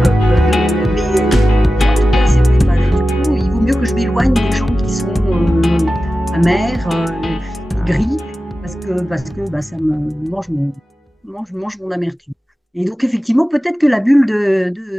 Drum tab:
HH |x--xx--xx--xx--x|x--xx--xx--xx--x|x--xx--xx--xx--x|x--xx--xx--xx--x|
SD |--------o-------|----------------|----------------|----------------|
T2 |-----o-----o-o--|----------------|----------------|----------------|
BD |o----o----o--o--|o----o----o--o--|o----o----o--o--|o----o----o--o--|

HH |x--xx--xx--xx--x|
SD |----------------|
T2 |----------------|
BD |o----o----o--o--|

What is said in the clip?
de. Mais, en tout cas, c'est vrai que ben, du coup, il vaut mieux que je m'éloigne des gens qui sont amers, euh, aigris, parce que parce que bah, ça me mange mon mange, mon amertume. Et donc, effectivement, peut-être que la bulle de,